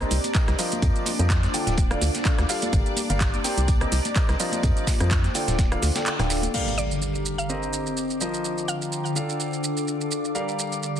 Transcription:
Already playing: C4 D4 G4 D5 A#5
0.00 C4 G4 A#4 C5 D#5, cross-stick, closed hi-hat, shaker
0.11 C2, closed hi-hat, open hi-hat, tambourine, shaker
0.24 closed hi-hat, tambourine, high conga, shaker
0.35 G4 A#4 C5 D#5, kick, snare, clap, closed hi-hat, tambourine, shaker
0.48 C2, cross-stick, snare, closed hi-hat, tambourine, shaker
0.58 F3 F4 A#4 C5 D#5, closed hi-hat, open hi-hat, tambourine, shaker
0.71 closed hi-hat, tambourine, high conga, shaker
0.82 F2, kick, closed hi-hat, tambourine, shaker
0.95 closed hi-hat, tambourine, shaker
1.02 C5 G5 A#5, high conga
1.06 closed hi-hat, open hi-hat, tambourine, shaker
1.19 F2 F3 F4 A#4 C5 D#5, closed hi-hat, tambourine, shaker
1.30 kick, snare, clap, closed hi-hat, tambourine, shaker
1.43 snare, closed hi-hat, tambourine, high conga, shaker
1.54 D3 D4 F4 A4 D5 G5, closed hi-hat, open hi-hat, tambourine, shaker
1.67 D1, snare, closed hi-hat, tambourine, shaker
1.76 D5, kick, closed hi-hat, tambourine, high conga, shaker
1.86 A4
1.91 D3 F4 A4 D5 F5, cross-stick, closed hi-hat, tambourine, shaker
2.02 D2, closed hi-hat, open hi-hat, tambourine, shaker
2.08 F5
2.14 snare, closed hi-hat, tambourine, high conga, shaker
2.25 D3 F4 A4 D5 F5, kick, snare, clap, closed hi-hat, tambourine, shaker
2.38 D2, cross-stick, snare, closed hi-hat, tambourine, shaker
2.49 G3 F4 A4 D5 F5, open hi-hat, tambourine, shaker
2.62 closed hi-hat, tambourine, high conga, shaker
2.73 G1 G3 G4 A#4 D5 F5, kick, closed hi-hat, tambourine, shaker
2.86 closed hi-hat, tambourine, shaker
2.96 closed hi-hat, open hi-hat, tambourine, high conga, shaker
3.10 G1 G3 G4 A#4 D5 F5, closed hi-hat, tambourine, shaker
3.17 A#5, kick, closed hi-hat
3.21 snare, clap, closed hi-hat, shaker
3.34 closed hi-hat, tambourine, high conga, shaker
3.44 C4 G4 A#4 D5 G5, snare, closed hi-hat, open hi-hat, tambourine, shaker
3.57 C2, closed hi-hat, tambourine, shaker
3.68 C4, kick, closed hi-hat, tambourine, high conga, shaker
3.81 C4 G4 A#4 C5 D#5, cross-stick, closed hi-hat, tambourine, shaker
3.92 C2, closed hi-hat, open hi-hat, tambourine, shaker
4.05 closed hi-hat, tambourine, high conga, shaker
4.15 G4 A#4 C5 D#5, kick, snare, clap, closed hi-hat, tambourine, shaker
4.29 C2, cross-stick, snare, closed hi-hat, tambourine, shaker
4.39 F3 F4 A#4 C5 D#5, open hi-hat, tambourine, shaker
4.52 C5, closed hi-hat, tambourine, high conga, shaker
4.63 F2, kick, closed hi-hat, tambourine, shaker
4.77 closed hi-hat, tambourine, shaker
4.83 G5 A#5
4.87 kick, snare, closed hi-hat, open hi-hat, tambourine, high conga, shaker
5.00 F2 F3 F4 A#4 C5 D#5, cross-stick, closed hi-hat, tambourine, shaker
5.11 kick, snare, clap, closed hi-hat, tambourine, shaker
5.24 snare, closed hi-hat, tambourine, high conga, shaker
5.34 D3 D4 F4 A4 D5 G5, closed hi-hat, open hi-hat, tambourine, shaker
5.48 D1, snare, closed hi-hat, tambourine, shaker
5.58 kick, snare, closed hi-hat, tambourine, high conga, shaker
5.65 A4
5.72 D3 F4 A4 D5 F5, cross-stick, closed hi-hat, tambourine, shaker
5.82 D2, snare, closed hi-hat, open hi-hat, tambourine, shaker
5.89 D5 F5
5.95 D3 F4 A4 D5 G5, snare, closed hi-hat, tambourine, high conga, shaker
6.06 clap, closed hi-hat, tambourine, shaker
6.19 D1 D3 F4 A4 D5 G5, cross-stick, snare, closed hi-hat, tambourine, shaker
6.30 snare, closed hi-hat, open hi-hat, tambourine, shaker
6.43 closed hi-hat, tambourine, high conga, shaker
6.54 D3 G3 G4 A#4 D5 F5 D6, crash, impact, shaker
6.68 shaker
6.78 D5, shaker
6.91 shaker
6.97 A#5
7.02 shaker
7.15 shaker
7.26 shaker
7.38 F5, shaker
7.49 C4 G4 A#4 C5 D#5, shaker
7.63 shaker
7.73 shaker
7.86 shaker
7.97 shaker
8.10 shaker
8.21 F3 F4 A#4 C5 D#5, shaker
8.34 shaker
8.41 C5 G5 A#5
8.45 shaker
8.58 shaker
8.68 F5, shaker
8.82 shaker
8.92 shaker
9.06 shaker
9.16 D3 D4 F4 A4 D5 F5, shaker
9.29 A4, shaker
9.40 shaker
9.53 shaker
9.64 shaker
9.70 D5 F5
9.77 shaker
9.88 shaker
10.01 shaker
10.12 shaker
10.25 shaker
10.35 G3 G4 A#4 D5 F5, shaker
10.49 shaker
10.59 shaker
10.72 shaker
10.79 A#5
10.83 shaker

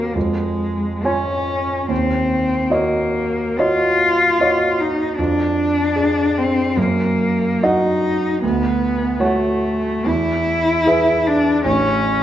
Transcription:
Already playing: D#2 A#3 F#4 C5 F#5
0.15 F2 G#3
1.04 C#4 F4 C#5 G#5
1.89 D#2 C4
2.70 A#3 F#4 C#5 D#5
3.59 F4 F#4 C#5 D#5
4.40 F#4 C#5 D#5
4.81 D#4
5.19 F2 D4
5.96 G#4 D5
6.38 C4
6.77 F#2 A#3
7.63 D#4 F#4 D#5 F#5
8.43 D2 B3
9.20 A3 F#4 C#5 F#5
10.06 E2 E4
10.86 G#4 B4 E5
11.27 D4
11.65 A1 C#4

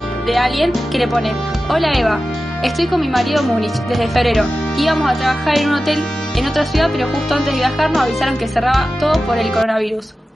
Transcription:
Already playing: A#1 A#2 D3 F3 G#3 A#3 D4 F4 G4 A#4
0.34 ride, tambourine
0.74 D2 G#3 A#3 D4 F4 G4 A#4, snare, ride, tambourine
1.15 ride
1.54 D2, kick, ride, tambourine
1.93 D#2 D#3 G3 A#3 D#4 F4 G4, kick, ride
2.34 ride, tambourine
2.75 ride, tambourine
3.13 G2 G3 A#3 D#4 F4, snare, tambourine
3.36 snare
3.75 mid tom
3.94 D2 F4, mid tom, tambourine
4.15 floor tom
4.32 D#2 D#3 G3 A#3 D#4 F#4, kick, crash
4.37 G4
4.41 G4
4.75 ride, tambourine
5.15 G4, ride, tambourine
5.53 G2 A#3 D#4 A#4, snare, ride, tambourine
5.57 G4
5.96 ride
6.35 G1, kick, ride, tambourine
6.74 G#1 G#2 G#3 C4 D#4 G#4, kick, ride
7.15 ride, tambourine
7.54 ride, tambourine
7.93 C2 C4 D#4 G4 C5, snare, ride, tambourine
8.35 ride
8.74 G1 F4, kick, ride, tambourine
9.12 F2 G#3 C4 F4 G4, kick, ride
9.54 ride, tambourine

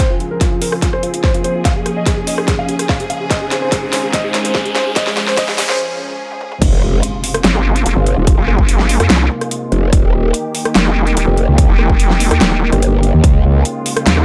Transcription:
Already playing: C5 F5 A#5
0.00 F3 C4 F4 G#4, riser
0.10 F4
0.20 F4 A#4, closed hi-hat
0.31 A#4
0.41 F4, kick, snare, closed hi-hat
0.52 F4
0.57 D#5
0.61 A#4, open hi-hat
0.72 F4 G#5, cross-stick
0.82 F4, kick, snare, closed hi-hat
0.93 C5, cross-stick
1.03 F4, closed hi-hat
1.14 F4, closed hi-hat
1.23 C5, kick, snare
1.34 F4, closed hi-hat
1.44 C5, closed hi-hat
1.55 F4
1.65 C#4 F5, kick, snare, closed hi-hat
1.76 G#4
1.86 G#4, cross-stick, closed hi-hat
1.97 C5 D#5
2.06 G#4 F5, kick, snare, closed hi-hat
2.17 G#4
2.27 D#5, open hi-hat
2.38 G#4 A#5, cross-stick
2.48 G#4, kick, snare, closed hi-hat
2.59 F5
2.69 G#4, closed hi-hat
2.79 G#4, cross-stick, closed hi-hat
2.89 F5, kick, snare
3.00 G#4, closed hi-hat
3.10 F5, closed hi-hat
3.21 G#4
3.30 D#3 G#3 C4 D#5, kick, snare, closed hi-hat
3.41 G#4
3.51 G#4, snare, closed hi-hat
3.62 C5
3.72 G#4, kick, snare, closed hi-hat
3.83 G#4
3.92 C5, snare, open hi-hat
4.03 G#4
4.13 D#5, kick, snare, closed hi-hat
4.24 G#4
4.34 G#4, snare, closed hi-hat
4.45 C5, closed hi-hat
4.55 G#4, kick, snare
4.65 G#4, closed hi-hat
4.75 C5, snare, closed hi-hat
4.86 G#4
4.96 F3 C#4 D#5, kick, snare, closed hi-hat
5.07 G#4, snare
5.17 G#4, snare, closed hi-hat
5.27 C5, snare
5.37 D#5, kick, snare, closed hi-hat
5.48 G#4, snare
5.58 G#4, snare, open hi-hat
5.69 C5, snare
6.31 high tom
6.41 mid tom
6.52 mid tom
6.62 F1 C3 G#3 F4 A#4, kick, closed hi-hat, crash, impact
6.99 G#5
7.03 D#5, closed hi-hat
7.24 open hi-hat
7.34 cross-stick, closed hi-hat
7.44 G1, snare, closed hi-hat
7.55 cross-stick
7.76 closed hi-hat
7.86 F1, closed hi-hat
7.96 G1
8.06 closed hi-hat
8.17 D#1
8.27 kick, closed hi-hat
8.38 G1
8.48 cross-stick
8.59 kick
8.69 closed hi-hat
8.79 snare
8.89 open hi-hat
9.00 F2, cross-stick, closed hi-hat
9.10 C2, snare, closed hi-hat
9.41 cross-stick, closed hi-hat
9.51 closed hi-hat
9.72 F1, closed hi-hat
9.93 D#1 D#3 A#3 G4, kick, closed hi-hat
10.30 G5, closed hi-hat
10.55 open hi-hat
10.65 cross-stick, closed hi-hat
10.75 F1, snare, closed hi-hat
10.86 cross-stick
11.07 closed hi-hat
11.17 D#1, closed hi-hat
11.27 F1
11.37 closed hi-hat
11.48 C#2
11.58 kick, closed hi-hat
11.69 F1
11.79 cross-stick
11.90 kick
12.00 closed hi-hat
12.10 snare
12.20 open hi-hat
12.31 D#2, cross-stick, closed hi-hat
12.41 D#1, snare, closed hi-hat
12.72 G1, cross-stick, closed hi-hat
12.82 closed hi-hat
13.03 closed hi-hat
13.14 D#2
13.24 C#2 C#3 G#3 F4 C5, kick, closed hi-hat
13.50 F5
13.65 closed hi-hat
13.86 A#5, open hi-hat
13.97 cross-stick, closed hi-hat
14.06 D#2, snare, closed hi-hat
14.17 cross-stick

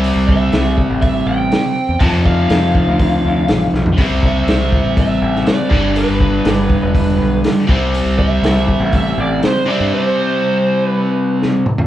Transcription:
Already playing: C2 C3 G3 C4
0.04 open hi-hat
0.16 C2
0.28 E5, kick
0.52 C2, snare, open hi-hat
0.78 kick
0.90 A1
1.01 E5, kick, open hi-hat
1.26 A1 G5
1.52 snare, open hi-hat
1.89 E2
1.99 F2 C3 F3 A5, kick, open hi-hat
2.13 F2
2.25 F5, kick
2.50 F2, snare, open hi-hat
2.75 kick
2.88 D2
2.99 kick, open hi-hat
3.25 D2
3.48 A1, snare, open hi-hat
3.73 B1, snare
3.86 floor tom
3.97 C2 C3 G3, kick, open hi-hat
4.01 C4
4.11 C2
4.23 E5, kick
4.47 C2, snare, open hi-hat
4.72 kick
4.84 A1
4.97 E5, kick, open hi-hat
5.22 A1
5.36 snare
5.47 D5, snare, open hi-hat
5.70 G1 G2 D3, kick
5.74 G3
5.96 B4, open hi-hat
6.09 G1
6.20 kick
6.44 G1, snare, open hi-hat
6.70 kick
6.82 E1
6.95 kick, open hi-hat
7.18 B1
7.44 snare, open hi-hat
7.67 C2 C3 G3 C4, kick
7.94 open hi-hat
8.05 C2
8.19 E5, kick
8.42 C2, snare, open hi-hat
8.68 kick
8.80 A1
8.93 E5, kick, open hi-hat
9.18 A1 D5
9.43 C5, snare, open hi-hat
9.65 C3 G3 C4 D5
9.80 G2
9.94 C5
10.87 B4
11.42 snare
11.66 mid tom
11.78 floor tom

